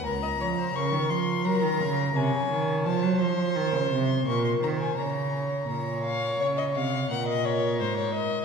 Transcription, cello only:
X:1
M:4/4
L:1/16
Q:1/4=85
K:Bbphr
V:1 name="Cello" clef=bass
D,,2 F,2 D, E, F,2 G, E, D,2 =C, D, E,2 | F, G, F,2 E, D, =C,2 B,,2 E,2 D,4 | [K:Bbm] B,,4 D,2 C,2 B,,4 A,,4 |]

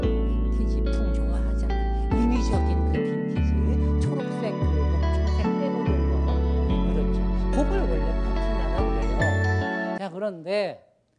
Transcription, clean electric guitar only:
X:1
M:4/4
L:1/16
Q:"Swing 16ths" 1/4=72
K:F#phr
V:1 name="Clean electric guitar"
A,4 C4 G2 A B G2 D,2 | D,4 B,4 E F A2 C,2 B,2 | F,4 C4 E2 G A D E C2 |]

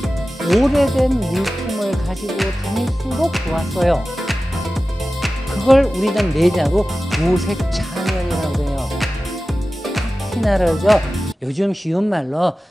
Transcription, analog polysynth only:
X:1
M:4/4
L:1/16
Q:"Swing 16ths" 1/4=127
K:Flyd
V:1 name="Analog polysynth"
[F,A,Ce]3 [F,A,CEF] z2 [F,A,CEF] z3 [F,A,Ce]3 [F,A,Ce]3 | [G,A,CDF]3 [G,A,CDF] z2 [G,A,CDG] z3 [G,A,CDe]3 [G,A,CDF]3 | [F,A,Ce]3 [F,A,CEF] z2 [F,A,CEF] z3 [F,A,Ce]3 [F,A,Ce]3 | [G,A,CDF]3 [G,A,CDF] z2 [G,A,CDG] z3 [G,A,CDe]3 [G,A,CDF]3 |
[F,A,Ce]3 [F,A,CEF] z2 [F,A,CEF] z4 [F,A,CEF] z [F,A,CEF] [F,A,CEF] z | [G,A,CDF]3 [G,A,CDF] z2 [G,A,CDG] z3 [G,A,CDe]3 [G,A,CDF]3 |]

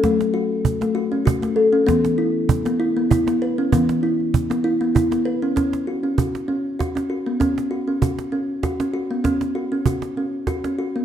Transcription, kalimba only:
X:1
M:3/4
L:1/16
Q:"Swing 16ths" 1/4=98
K:Bdor
V:1 name="Kalimba"
A,2 F2 z A, F C F A, A C | B,2 E2 z B, E B, E B, B C | B,2 E2 z B, E B, E B, B C | C2 F C F2 C2 F C F B, |
C2 F C F2 C2 F C F B, | C2 F C F2 C2 F C F B, |]
V:2 name="Kalimba" clef=bass
F,12 | E,12 | E,12 | z12 |
z12 | z12 |]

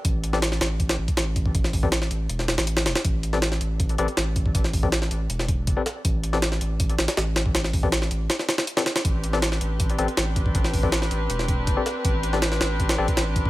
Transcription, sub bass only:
X:1
M:4/4
L:1/16
Q:1/4=160
K:Am
V:1 name="Sub bass" clef=bass
A,,,6 A,,,4 A,,, z A,,,4 | A,,,6 A,,,2 E,,,3 A,,,3 E,,, z | A,,,6 A,,,4 A,,, z A,,,4 | A,,,6 A,,,2 E,,,4 G,,, z3 |
A,,,6 A,,,4 A,,, z A,,,4 | A,,,6 A,,,2 z8 | A,,,6 A,,,4 A,,, z A,,,4 | A,,,6 A,,,2 E,,,4 G,,, z3 |
A,,,6 A,,,4 A,,, z A,,,4 |]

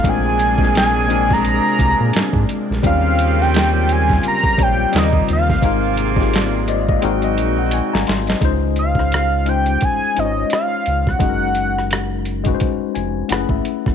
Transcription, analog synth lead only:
X:1
M:4/4
L:1/16
Q:"Swing 16ths" 1/4=86
K:Ablyd
V:1 name="Analog synth lead"
a4 a3 b6- b z2 | f3 g3 a2 b2 g2 e2 f2- | f2 z12 z2 | [K:Dblyd] z2 f4 g2 a2 e2 f3 _g- |
_g6- g z8 z |]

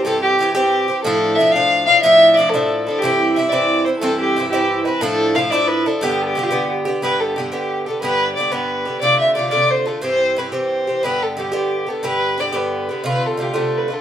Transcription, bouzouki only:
X:1
M:6/8
L:1/8
Q:3/8=120
K:Gmix
V:1 name="Bouzouki"
[G,,E,CG]2 [G,,E,CG] [G,,E,CG]2 [E,CG] | [A,,F,DE]2 [A,,F,DE] [A,,F,D]2 [F,DE] | [A,,F,DE]2 [A,,F,DE] [A,,F,DE]2 [F,DE] | [G,,E,CE]2 [G,,E,CE] [G,,E,CE]2 [E,CE] |
[G,,E,CE]2 [G,,E,CE] [G,,E,CE]2 [E,CE] | [A,,F,DE]2 [A,,F,DE] [A,,F,DE]2 [F,DE] | [G,,D,B,G]2 [G,,D,B,G] [G,,D,B,G]2 [D,B,G] | [G,,D,B,G]2 [G,,D,B,G] [G,,D,B,G]2 [D,B,G] |
[G,,D,B,G]2 [G,,D,B,G] [G,,D,B,G]2 [D,B,G] | [C,D,A,F]2 [C,D,A,F] [C,D,A,F]2 [D,A,F] | [G,,E,CG]2 [G,,E,CG] [G,,E,CG]2 [E,CG] | [G,,D,B,G]2 [G,,D,B,G] [G,,D,B,G]2 [D,B,G] |
[G,,D,B,G]2 [G,,D,B,G] [G,,D,B,G]2 [D,B,G] | [C,D,A,F]2 [C,D,A,F] [C,D,A,F]2 [D,A,F] |]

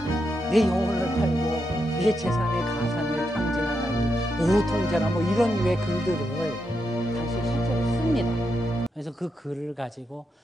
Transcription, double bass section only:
X:1
M:12/8
L:1/8
Q:3/8=108
K:Bb
V:1 name="Double bass section" clef=bass
E,,3 E,,3 E,,3 E,,3 | B,,,3 B,,,3 B,,,3 B,,,3 | _A,,,3 A,,,3 A,,,3 A,,,3 | B,,,12 |]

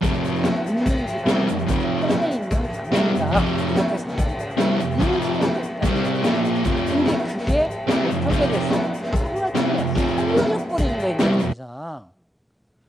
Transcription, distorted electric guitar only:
X:1
M:4/4
L:1/8
Q:1/4=145
K:Cdor
V:1 name="Distorted electric guitar" clef=bass
[F,,C,F,]2 z4 [C,G,C] [F,,C,] | [F,,C,F,]2 z4 [C,G,C] [F,,C,] | [F,,C,F,]2 z4 [C,G,C] [F,,C,] | [F,,C,F,]2 z2 [C,G,C]2 [B,,F,B,]2 |
[F,,C,F,]2 z4 [C,G,C] [F,,C,] | [F,,C,F,]2 z4 [C,G,C] [F,,C,] | [F,,C,F,]2 z4 [C,G,C] [F,,C,] |]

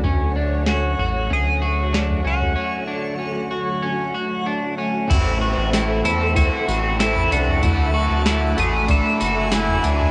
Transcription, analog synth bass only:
X:1
M:4/4
L:1/16
Q:1/4=95
K:Dlyd
V:1 name="Analog synth bass" clef=bass
D,,6 A,,,2 D,,6 C,,2 | z16 | A,,,3 A,,,3 E,,3 z A,,,4 =C,,2 | D,,3 D,,3 A,,,3 z F,,,4 D,,2 |]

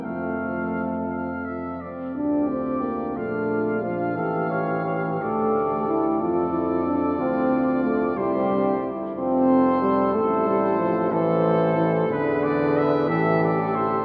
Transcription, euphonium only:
X:1
M:6/8
L:1/8
Q:3/8=60
K:F
V:1 name="Euphonium"
F,4- F, C | [K:Dm] D C B, A,2 F, | E,3 A,2 E | F E D C2 A, |
G,2 z C2 G, | A, G, F, E,2 E, | D,3 E,2 z |]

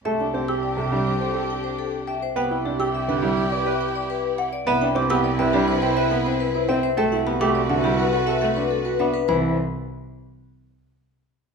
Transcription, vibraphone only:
X:1
M:4/4
L:1/16
Q:1/4=104
K:Clyd
V:1 name="Vibraphone"
e g G g d e z c A z g c A z e c | f g G g e f z d B z g d B z f d | e g G g d e G c B e g c B c e c | e f G f d e G B A e f B A B e B |
c2 z12 z2 |]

